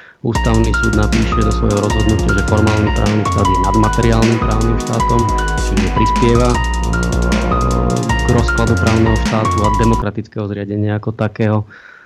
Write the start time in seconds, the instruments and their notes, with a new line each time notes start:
0.35 808-style bass A#1, analog synth pad C#3 F3 A#3 F4, harp A#5, closed hi-hat
0.45 closed hi-hat
0.54 closed hi-hat
0.64 closed hi-hat
0.74 harp F6, closed hi-hat
0.83 closed hi-hat
0.93 808-style bass A#1, closed hi-hat
1.03 closed hi-hat
1.12 snare, closed hi-hat
1.22 closed hi-hat
1.32 808-style bass A#1, harp D#6
1.41 closed hi-hat
1.51 closed hi-hat
1.71 closed hi-hat
1.77 closed hi-hat
1.83 closed hi-hat
1.90 808-style bass A#1, harp A#5, closed hi-hat
2.00 closed hi-hat
2.09 808-style bass F2, closed hi-hat
2.19 808-style bass A#1, closed hi-hat
2.29 harp F6, closed hi-hat
2.38 closed hi-hat
2.48 808-style bass F2, closed hi-hat
2.57 closed hi-hat
2.67 snare, closed hi-hat
2.77 closed hi-hat
2.87 808-style bass A#1, harp A#5
2.96 closed hi-hat
3.06 snare, closed hi-hat
3.25 808-style bass F2, harp C#6, closed hi-hat
3.32 closed hi-hat
3.38 closed hi-hat
3.45 808-style bass G#1, analog synth pad D#3 G#3 B3 F#4, harp B5, closed hi-hat
3.55 closed hi-hat
3.64 closed hi-hat
3.74 closed hi-hat
3.84 harp F#6, closed hi-hat
3.93 closed hi-hat
4.03 808-style bass G#1, closed hi-hat
4.12 closed hi-hat
4.22 snare, closed hi-hat
4.32 closed hi-hat
4.42 808-style bass G#1, harp D#6
4.51 closed hi-hat
4.61 closed hi-hat
4.80 closed hi-hat
4.87 closed hi-hat
4.93 closed hi-hat
5.00 808-style bass G#1, harp B5, closed hi-hat
5.09 closed hi-hat
5.19 808-style bass G#2, closed hi-hat
5.29 808-style bass G#1, closed hi-hat
5.38 harp F#6, closed hi-hat
5.48 closed hi-hat
5.58 808-style bass G#1, open hi-hat
5.67 closed hi-hat
5.77 snare, closed hi-hat
5.87 closed hi-hat
5.96 808-style bass G#1, harp B5
6.06 closed hi-hat
6.16 snare, closed hi-hat
6.22 closed hi-hat
6.29 closed hi-hat
6.35 808-style bass G#1, harp D#6, closed hi-hat
6.40 closed hi-hat
6.45 closed hi-hat
6.50 closed hi-hat
6.54 808-style bass A#1, analog synth pad C#3 F3 A#3 F4, harp A#5, closed hi-hat
6.64 closed hi-hat
6.74 closed hi-hat
6.83 closed hi-hat
6.93 harp F6, closed hi-hat
7.03 closed hi-hat
7.12 808-style bass A#1, closed hi-hat
7.22 closed hi-hat
7.32 snare, closed hi-hat
7.42 closed hi-hat
7.51 808-style bass A#1, harp D#6
7.61 closed hi-hat
7.71 closed hi-hat
7.90 closed hi-hat
7.96 closed hi-hat
8.03 closed hi-hat
8.09 808-style bass A#1, harp A#5, closed hi-hat
8.19 closed hi-hat
8.29 808-style bass F2, closed hi-hat
8.38 808-style bass A#1, closed hi-hat
8.48 harp F6, closed hi-hat
8.58 closed hi-hat
8.67 808-style bass F2, closed hi-hat
8.77 closed hi-hat
8.87 snare, closed hi-hat
8.96 closed hi-hat
9.06 808-style bass A#1, harp A#5
9.16 closed hi-hat
9.26 snare, closed hi-hat
9.45 808-style bass F2, harp C#6, closed hi-hat
9.51 closed hi-hat
9.58 closed hi-hat
9.64 808-style bass G#1, analog synth pad D#3 G#3 B3 F#4, harp B5, closed hi-hat
9.74 closed hi-hat
9.83 closed hi-hat
9.93 closed hi-hat